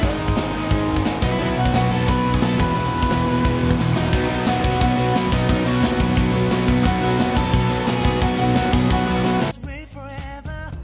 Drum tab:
CC |----------------|----------------|----------------|x-x-x-x-x-x-x-x-|
HH |o---o---o---o---|o---o---o---o---|o---o---o-------|----------------|
SD |----o-------o---|----o-------o---|----o-------o-o-|----o-------o---|
BD |o--o----o--o--o-|---o----o--o--o-|---o----o--o----|o-----o-o-----o-|

CC |x-x-x-x-x-x-x-x-|x-x-x-x-x-x-x-x-|x-x-x-x-x-x-----|
HH |----------------|----------------|----------------|
SD |----o-------o---|----o-------o---|----o-------o-o-|
BD |o-----o-o-----o-|o-----o-o-----o-|o-----o-o-------|